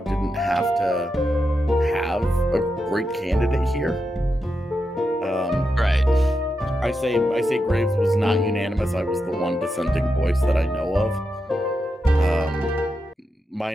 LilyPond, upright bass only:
\new Staff \with { instrumentName = "Upright bass" } { \clef bass \time 4/4 \key f \mixolydian \tempo 4 = 110 g,,8 r4. d,2 | f,,8 r4. c,4 g,,8 f,,8 | f,,8 r4. c,2 | c,8 r4. g,2 |
f,8 r4. c,2 | g,8 r4. d,2 | }